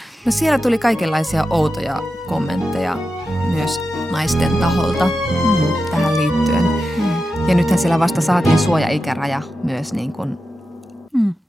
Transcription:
0.24 0.52 G#1 soft
0.24 0.52 G#2 soft
0.24 0.94 G#4 soft
0.24 0.89 G#5 medium
0.57 0.66 D#3 soft
0.57 0.71 D#3 soft
0.57 0.66 B3 soft
0.57 0.71 B3 soft
0.57 0.65 D#4 soft
0.92 1.01 D#3 soft
0.92 1.05 D#3 soft
0.92 1.01 B3 soft
0.92 1.05 B3 soft
0.92 1.00 D#4 soft
0.92 1.28 C#5 medium
0.92 1.27 C#6 medium
0.92 1.26 C#6 medium
1.26 1.54 G#1 medium
1.26 1.54 G#2 medium
1.26 1.94 B4 medium
1.26 1.92 B5 soft
1.26 1.93 B5 medium
1.60 1.72 D#3 soft
1.60 1.68 D#3 soft
1.60 1.72 B3 soft
1.60 1.68 B3 soft
1.60 1.68 D#4 soft
1.94 2.03 D#3 soft
1.94 2.07 D#3 soft
1.94 2.03 B3 soft
1.94 2.07 B3 soft
1.94 2.03 D#4 soft
1.94 2.29 B4 medium
1.94 2.26 B5 medium
1.94 2.27 B5 medium
2.26 2.55 F#1 medium
2.26 2.55 F#2 medium
2.26 2.61 A#4 medium
2.26 2.60 A#5 medium
2.60 2.68 D#3 soft
2.60 2.73 D#3 soft
2.60 2.68 A#3 medium
2.60 2.73 A#3 soft
2.60 2.68 D#4 soft
2.60 2.68 F#4 medium
2.60 2.95 G#4 medium
2.60 2.94 G#5 medium
2.93 3.05 D#3 medium
2.93 3.02 D#3 medium
2.93 3.05 A#3 medium
2.93 3.03 A#3 medium
2.93 3.03 D#4 soft
2.93 3.26 F#4 medium
2.93 3.03 F#4 medium
2.93 3.25 F#5 medium
2.93 3.26 F#5 medium
3.26 3.54 F#1 medium
3.26 3.54 F#2 medium
3.26 4.28 A#4 medium
3.26 3.96 A#5 medium
3.26 4.26 A#5 loud
3.59 3.72 D#3 medium
3.59 3.68 D#3 medium
3.59 3.72 A#3 medium
3.59 3.67 A#3 medium
3.59 3.67 D#4 medium
3.59 3.67 F#4 medium
3.93 4.05 D#3 medium
3.93 4.03 D#3 medium
3.93 4.05 A#3 medium
3.93 4.02 A#3 medium
3.93 4.02 D#4 medium
3.93 4.02 F#4 medium
4.26 4.54 E1 medium
4.26 4.54 E2 medium
4.26 4.96 G#4 medium
4.26 4.93 G#5 loud
4.26 4.93 G#5 medium
4.59 4.72 G#3 medium
4.59 4.68 G#3 medium
4.59 4.72 C#4 medium
4.59 4.68 C#4 medium
4.59 4.68 E4 medium
4.59 4.68 G#4 medium
4.94 5.06 G#3 medium
4.94 5.02 G#3 medium
4.94 5.02 C#4 medium
4.94 5.06 C#4 medium
4.94 5.03 E4 medium
4.94 5.03 G#4 medium
4.94 5.27 C#5 medium
4.94 5.27 C#6 loud
4.94 5.27 C#6 medium
5.27 5.55 F1 medium
5.27 5.55 F2 medium
5.27 5.81 C5 medium
5.27 5.79 C6 loud
5.27 5.78 C6 medium
5.60 5.73 G#3 medium
5.60 5.69 G#3 medium
5.60 5.68 A#3 medium
5.60 5.73 D4 medium
5.60 5.69 D4 medium
5.60 5.68 A#4 medium
5.78 5.96 A#4 medium
5.78 5.96 A#5 medium
5.78 5.96 A#5 loud
5.95 6.08 G#3 medium
5.95 6.04 G#3 medium
5.95 6.04 A#3 medium
5.95 6.08 D4 medium
5.95 6.04 D4 medium
5.95 6.05 A#4 medium
5.95 6.29 D5 medium
5.95 6.29 D6 medium
5.95 6.30 D6 loud
6.29 6.58 D#2 medium
6.29 6.79 D#3 medium
6.29 6.81 B4 medium
6.29 6.83 B5 medium
6.29 6.82 B5 loud
6.64 6.72 G#3 medium
6.64 6.77 G#3 medium
6.64 6.72 B3 medium
6.64 6.77 D#4 medium
6.64 6.72 D#4 medium
6.64 6.72 G#4 medium
6.82 7.02 A#4 medium
6.82 7.00 A#5 medium
7.00 7.12 G#3 medium
7.00 7.08 G#3 medium
7.00 7.08 B3 medium
7.00 7.12 D#4 medium
7.00 7.08 D#4 medium
7.00 7.35 G#4 medium
7.00 7.08 G#4 medium
7.00 7.33 G#5 medium
7.00 7.34 G#5 medium
7.33 7.63 D#2 medium
7.33 7.40 D#3 soft
7.33 7.90 A#4 medium
7.33 7.87 A#5 loud
7.33 7.88 A#5 medium
7.41 7.48 D#3 soft
7.49 7.55 D#3 soft
7.56 7.63 D#3 soft
7.64 7.72 D#3 soft
7.69 7.80 D#3 medium
7.69 7.84 G3 medium
7.69 7.77 A#3 medium
7.69 7.77 C#4 medium
7.69 7.84 C#4 medium
7.69 7.77 D#4 medium
7.69 7.77 G4 medium
7.81 7.88 D#3 medium
7.88 7.97 D#3 medium
7.88 8.10 G4 medium
7.88 8.07 G5 medium
7.88 8.08 G5 medium
7.98 8.05 D#3 medium
8.06 8.14 D#3 medium
8.06 8.22 G3 medium
8.06 8.15 A#3 soft
8.06 8.15 C#4 soft
8.06 8.21 C#4 medium
8.06 8.16 D#4 medium
8.06 8.15 G4 medium
8.06 8.45 A#4 medium
8.06 8.45 A#5 medium
8.15 8.21 D#3 medium
8.23 8.30 D#3 medium
8.31 8.39 D#3 medium
8.44 8.65 G#1 medium
8.44 8.62 G#2 loud
8.44 8.65 G#2 medium
8.44 8.65 G#3 medium
8.44 8.60 G#3 medium
8.44 8.65 B3 medium
8.44 8.60 B3 medium
8.44 8.65 D#4 medium
8.44 8.60 G#4 medium
8.44 8.65 G#4 medium
8.44 8.65 G#5 loud
8.44 8.65 G#5 medium
8.44 tam-tam medium

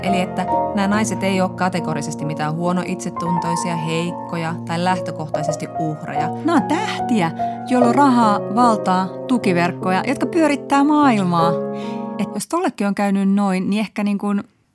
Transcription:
0.00 0.88 F2 medium
0.00 0.89 C3 soft
0.00 0.11 D#5 medium
0.00 0.08 F5 medium
0.00 0.89 A5 medium
0.08 0.51 F5 medium
0.12 0.90 A3 soft
0.48 3.13 C#5 medium
0.48 3.11 A#5 medium
0.52 0.92 D#4 medium
0.93 4.45 A#2 medium
1.34 3.06 F3 soft
1.77 3.55 A#3 medium
2.20 4.01 C#4 medium
2.65 4.45 F4 medium
3.16 3.27 C6 medium
3.26 3.37 A#5 medium
3.36 3.47 A5 medium
3.45 3.57 A#5 medium
3.58 4.46 A#3 soft
4.05 4.48 C#4 soft
4.48 6.13 A#2 soft
4.90 6.14 F3 soft
4.90 5.32 C#5 medium
5.32 6.15 C#4 soft
5.32 5.41 D#5 medium
5.40 5.47 F5 medium
5.49 5.77 D#5 medium
5.75 6.19 F5 medium
6.15 7.79 A#2 medium
6.15 7.78 A#4 medium
6.15 6.55 F#5 medium
6.57 7.79 F#3 soft
6.57 6.97 G#5 medium
6.99 7.80 A#3 soft
6.99 7.42 F#5 medium
7.39 7.83 F5 medium
7.81 9.38 C3 medium
7.81 9.39 F#4 medium
7.81 8.24 D#5 medium
8.22 9.39 F#3 soft
8.22 8.60 C#5 medium
8.61 9.40 D#4 soft
8.61 9.38 C5 medium
9.42 10.98 C3 medium
9.82 10.98 A3 medium
10.23 11.00 A4 soft
11.03 12.38 C#3 medium
11.39 12.38 G#4 medium
11.39 12.38 C#5 medium
11.43 12.38 G#3 medium
11.82 12.38 A#3 medium

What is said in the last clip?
Eli että nämä naiset ei ole kategorisesti mitään huono itsetuntoisia, heikkoja tai lähtökohtaisesti uhreja. Nämä on tähtiä, joilla on rahaa, valtaa, tukiverkkoja, jotka pyörittää maailmaa. Et jos tollekin on käynyt noin, niin ehkä niin kuin,